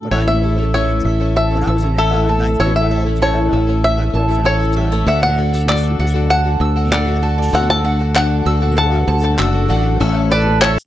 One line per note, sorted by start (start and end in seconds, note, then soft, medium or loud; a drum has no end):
0.00 0.12 D2 medium
0.00 0.12 D3 soft
0.00 0.11 A4 medium
0.11 1.01 A1 medium
0.11 0.43 A2 medium
0.11 0.43 E3 medium
0.11 0.41 A3 medium
0.11 0.42 C#4 medium
0.11 0.43 E4 medium
0.11 0.43 A4 medium
0.11 0.28 C#5 medium
0.11 1.04 E5 medium
0.28 0.74 E5 medium
0.42 0.58 A3 soft
0.42 0.58 C#4 soft
0.42 0.58 E4 medium
0.42 0.57 A4 soft
0.58 0.74 A3 soft
0.58 0.74 C#4 soft
0.58 0.74 E4 soft
0.58 0.74 A4 soft
0.74 1.05 A2 medium
0.74 1.05 E3 medium
0.74 1.04 A3 medium
0.74 1.05 C#4 medium
0.74 1.06 E4 medium
0.74 1.06 A4 medium
0.74 1.36 C#5 medium
0.74 1.66 E6 medium
1.05 1.63 A1 medium
1.05 1.21 A3 soft
1.05 1.20 C#4 soft
1.05 1.19 E4 medium
1.05 1.19 A4 soft
1.05 1.97 E5 medium
1.20 1.51 A3 soft
1.20 1.51 C#4 soft
1.20 1.50 E4 soft
1.20 1.49 A4 soft
1.36 2.56 E2 medium
1.36 2.00 E5 medium
1.36 2.28 A5 medium
1.50 1.83 A3 soft
1.50 1.82 C#4 soft
1.50 1.81 E4 soft
1.50 1.81 A4 soft
1.67 2.56 A1 medium
1.67 2.59 E6 medium
1.82 1.96 A3 soft
1.82 1.97 C#4 soft
1.82 1.97 E4 soft
1.82 1.97 A4 soft
1.97 2.13 A2 medium
1.97 2.13 E3 medium
1.97 2.13 A3 medium
1.97 2.13 C#4 medium
1.97 2.13 E4 medium
1.97 2.62 A4 medium
1.97 2.12 A4 medium
1.97 2.90 E5 medium
2.13 2.27 A3 soft
2.13 2.28 C#4 soft
2.13 2.29 E4 soft
2.13 2.29 A4 medium
2.28 2.59 A3 soft
2.28 2.60 C#4 soft
2.28 2.59 E4 medium
2.28 2.60 A4 soft
2.28 3.21 A5 medium
2.59 3.48 A1 medium
2.59 2.91 A2 medium
2.59 2.91 E3 medium
2.59 2.88 A3 medium
2.59 2.90 C#4 medium
2.59 2.90 E4 medium
2.59 2.90 A4 medium
2.59 2.74 C#5 medium
2.59 3.52 E6 medium
2.76 3.19 E5 medium
2.90 3.06 A3 medium
2.90 3.05 C#4 medium
2.90 3.05 E4 medium
2.90 3.04 A4 medium
2.90 3.83 E5 medium
3.05 3.20 A3 soft
3.05 3.21 C#4 soft
3.05 3.21 E4 soft
3.05 3.21 A4 soft
3.21 3.52 A2 medium
3.21 3.52 E3 medium
3.21 3.50 A3 medium
3.21 3.51 C#4 medium
3.21 3.51 E4 medium
3.21 3.52 A4 medium
3.21 3.84 C#5 medium
3.21 4.13 A5 medium
3.51 4.10 A1 medium
3.51 3.67 A3 soft
3.51 3.67 C#4 soft
3.51 3.67 E4 medium
3.51 3.66 A4 medium
3.51 4.44 E6 medium
3.67 3.98 A3 soft
3.67 3.97 C#4 soft
3.67 3.97 E4 soft
3.67 3.96 A4 medium
3.83 5.03 E2 medium
3.83 4.75 E5 medium
3.83 4.46 E5 medium
3.97 4.29 A3 soft
3.97 4.28 C#4 soft
3.97 4.27 E4 soft
3.97 4.27 A4 soft
4.14 5.03 A1 medium
4.14 5.07 A5 medium
4.28 4.44 A3 soft
4.28 4.43 C#4 soft
4.28 4.44 E4 soft
4.28 4.44 A4 soft
4.44 4.60 A2 medium
4.44 4.60 E3 medium
4.44 4.60 A3 medium
4.44 4.59 C#4 medium
4.44 4.59 E4 medium
4.44 4.58 A4 medium
4.44 5.08 C#5 medium
4.44 5.07 E6 medium
4.59 4.73 A3 soft
4.59 4.74 C#4 soft
4.59 4.75 E4 medium
4.59 4.75 A4 medium
4.74 4.92 G3 medium
4.74 5.05 A3 medium
4.74 5.07 C#4 medium
4.74 5.07 E4 medium
4.74 5.06 A4 medium
4.74 5.07 E5 medium
4.92 5.07 A3 soft
5.06 5.96 D2 loud
5.06 5.37 D3 medium
5.06 5.36 A3 medium
5.06 5.36 D4 medium
5.06 5.37 F#4 medium
5.06 5.38 A4 medium
5.06 5.23 E5 medium
5.06 5.98 F#5 medium
5.23 5.71 F#5 medium
5.37 5.53 A3 medium
5.37 5.53 D4 medium
5.37 5.53 F#4 medium
5.37 5.51 A4 medium
5.53 5.68 D4 soft
5.53 5.68 F#4 medium
5.53 5.68 A4 medium
5.68 5.99 D3 medium
5.68 5.97 A3 medium
5.68 5.99 D4 medium
5.68 5.99 F#4 medium
5.68 6.00 A4 medium
5.68 6.33 D5 medium
5.68 6.60 E6 medium
5.68 clap medium
5.98 6.57 D2 medium
5.98 6.15 A3 medium
5.98 6.14 D4 medium
5.98 6.13 F#4 medium
5.98 6.13 A4 medium
5.98 6.91 F#5 medium
6.14 6.45 D4 soft
6.14 6.44 F#4 soft
6.14 6.43 A4 medium
6.30 6.94 F#5 loud
6.30 7.21 A5 medium
6.44 6.77 D4 soft
6.44 6.76 F#4 soft
6.44 6.75 A4 soft
6.60 7.49 D2 loud
6.60 7.52 E6 medium
6.76 6.90 D4 soft
6.76 6.91 F#4 soft
6.76 6.91 A4 medium
6.91 7.07 D3 medium
6.91 7.07 A3 medium
6.91 7.07 D4 medium
6.91 7.06 F#4 medium
6.91 7.05 A4 medium
6.91 7.56 D5 loud
6.91 7.83 F#5 medium
6.91 clap loud
7.06 7.21 D4 medium
7.06 7.21 F#4 medium
7.06 7.22 A4 medium
7.22 7.38 A3 medium
7.22 7.38 D4 medium
7.22 7.38 F#4 medium
7.22 7.37 A4 medium
7.22 8.14 A5 medium
7.38 7.52 D4 soft
7.38 7.53 F#4 soft
7.38 7.53 A4 soft
7.53 8.42 D2 loud
7.53 7.84 D3 medium
7.53 7.82 A3 medium
7.53 7.83 D4 medium
7.53 7.83 F#4 medium
7.53 7.84 A4 medium
7.53 7.70 F#5 loud
7.53 8.45 E6 medium
7.70 8.15 A5 loud
7.84 8.00 A3 medium
7.84 8.00 D4 medium
7.84 7.99 F#4 medium
7.84 7.98 A4 medium
7.84 8.75 F#5 medium
7.99 8.15 D4 soft
7.99 8.15 F#4 soft
7.99 8.15 A4 soft
8.15 8.46 D3 medium
8.15 8.44 A3 medium
8.15 8.45 D4 medium
8.15 8.46 F#4 medium
8.15 8.46 A4 medium
8.15 8.77 F#5 loud
8.15 9.06 A5 medium
8.15 clap medium
8.45 9.04 D2 medium
8.45 8.61 A3 medium
8.45 8.61 D4 medium
8.45 8.61 F#4 medium
8.45 8.59 A4 medium
8.45 9.38 E6 medium
8.60 8.91 D4 soft
8.60 8.90 F#4 medium
8.60 8.89 A4 medium
8.77 9.69 F#5 medium
8.77 9.35 A5 loud
8.90 9.22 D4 soft
8.90 9.22 F#4 medium
8.90 9.20 A4 soft
9.07 9.35 D2 loud
9.07 10.00 A5 medium
9.22 9.38 D4 soft
9.22 9.38 F#4 medium
9.22 9.38 A4 medium
9.38 9.66 F#1 medium
9.38 9.54 D3 medium
9.38 9.54 A3 medium
9.38 9.54 D4 loud
9.38 9.53 F#4 medium
9.38 9.52 A4 medium
9.38 10.00 E6 loud
9.38 clap medium
9.53 9.68 D4 medium
9.53 9.69 F#4 medium
9.53 9.69 A4 medium
9.68 9.97 A1 loud
9.68 9.99 A3 medium
9.68 10.00 D4 medium
9.68 10.00 F#4 medium
9.68 10.00 A4 medium
9.68 10.00 F#5 medium
10.00 10.78 A1 loud
10.00 10.31 A2 medium
10.00 10.31 E3 medium
10.00 10.29 A3 medium
10.00 10.31 C#4 loud
10.00 10.31 E4 loud
10.00 10.31 A4 loud
10.00 10.78 E6 medium
10.30 10.61 A3 medium
10.30 10.61 E4 medium
10.30 10.62 A4 medium
10.30 10.59 B4 medium
10.30 10.61 D5 medium
10.30 10.78 A5 medium
10.61 10.78 A2 medium
10.61 10.78 E3 medium
10.61 10.78 A3 medium
10.61 10.78 C#4 medium
10.61 10.78 E4 medium
10.61 10.78 A4 medium
10.61 10.78 A4 loud
10.61 10.78 C#5 loud
10.61 10.78 E5 medium
10.61 clap loud